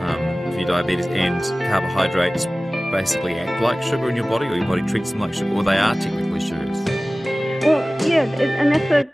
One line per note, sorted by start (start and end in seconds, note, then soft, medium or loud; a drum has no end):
0.00 4.56 C3 medium
0.00 4.56 A3 medium
0.00 0.16 E4 soft
0.00 1.21 A4 medium
0.07 2.30 A1 medium
0.07 0.34 A3 medium
0.07 0.45 C4 medium
0.07 0.34 C4 medium
0.07 2.32 F4 medium
0.07 0.34 F4 medium
0.07 1.26 C5 medium
0.46 0.72 A3 medium
0.46 2.34 C4 soft
0.46 0.72 C4 medium
0.46 0.72 F4 medium
0.83 1.10 A3 medium
0.83 1.10 C4 medium
0.83 1.58 F4 soft
0.83 1.10 F4 medium
1.21 1.47 A3 medium
1.21 1.47 C4 medium
1.21 1.48 F4 medium
1.21 1.40 G4 medium
1.21 1.60 G4 medium
1.40 1.96 A4 soft
1.59 1.85 A3 medium
1.59 1.85 C4 medium
1.59 2.42 F4 soft
1.59 1.85 F4 medium
1.59 1.95 A4 medium
1.97 2.23 A3 medium
1.97 2.23 C4 medium
1.97 2.23 F4 medium
1.97 3.47 A4 medium
1.97 2.69 C5 medium
2.34 4.57 A1 medium
2.34 2.61 A3 medium
2.34 2.71 C4 medium
2.34 2.61 C4 medium
2.34 4.58 E4 medium
2.34 2.61 E4 medium
2.72 2.98 A3 medium
2.72 4.68 C4 soft
2.72 2.98 C4 medium
2.72 2.99 E4 medium
2.72 3.12 D5 medium
3.10 3.36 A3 medium
3.10 3.36 C4 medium
3.10 3.84 E4 soft
3.10 3.36 E4 medium
3.10 3.21 C5 medium
3.47 3.73 A3 medium
3.47 3.73 C4 medium
3.47 3.74 E4 medium
3.47 4.21 A4 medium
3.47 4.62 A4 medium
3.85 4.11 A3 medium
3.85 4.11 C4 medium
3.85 5.74 E4 soft
3.85 4.11 E4 medium
4.23 4.49 A3 medium
4.23 4.49 C4 medium
4.23 4.49 E4 medium
4.23 4.68 A4 medium
4.60 6.83 E1 medium
4.60 6.84 E3 medium
4.60 4.98 G3 medium
4.60 4.87 G3 medium
4.60 6.84 B3 medium
4.60 4.87 B3 medium
4.60 4.87 E4 medium
4.60 6.84 G4 medium
4.60 6.08 G4 medium
4.98 5.24 G3 medium
4.98 7.45 G3 medium
4.98 5.24 B3 soft
4.98 5.24 E4 medium
5.36 5.62 G3 medium
5.36 5.62 B3 medium
5.36 6.11 B3 soft
5.36 5.62 E4 medium
5.74 6.00 G3 medium
5.74 6.00 B3 medium
5.74 5.93 D4 medium
5.74 6.00 E4 medium
5.93 6.49 E4 soft
6.12 6.37 G3 medium
6.12 6.94 B3 soft
6.12 6.38 B3 soft
6.12 6.38 E4 medium
6.49 6.75 G3 medium
6.49 6.75 B3 soft
6.49 7.45 E4 soft
6.49 6.75 E4 medium
6.85 9.03 A1 medium
6.85 9.03 C3 medium
6.85 9.03 A3 medium
6.85 7.12 A3 medium
6.85 7.12 C4 medium
6.85 9.03 G4 medium
6.85 7.12 G4 medium
6.85 6.98 D5 medium
6.85 kick loud
6.85 crash medium
7.23 7.50 A3 medium
7.23 7.50 C4 medium
7.23 7.50 G4 medium
7.23 7.64 C5 medium
7.23 ride soft
7.61 7.87 A3 medium
7.61 7.87 C4 medium
7.61 7.88 G4 medium
7.61 8.40 E5 loud
7.61 ride medium
7.99 8.25 A3 medium
7.99 8.25 C4 medium
7.99 8.25 G4 medium
7.99 snare loud
7.99 ride medium
8.36 8.63 A3 medium
8.36 8.63 C4 medium
8.36 8.63 G4 medium
8.36 8.77 D5 medium
8.36 ride soft
8.74 9.00 A3 medium
8.74 9.00 C4 medium
8.74 9.00 G4 medium
8.74 9.03 C5 loud
8.74 kick medium
8.74 ride medium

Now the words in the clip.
um, for your diabetes, and carbohydrates basically act like sugar in your body, or your body treats them like sugar, or they are technically sugars. Well, yeah, and that's a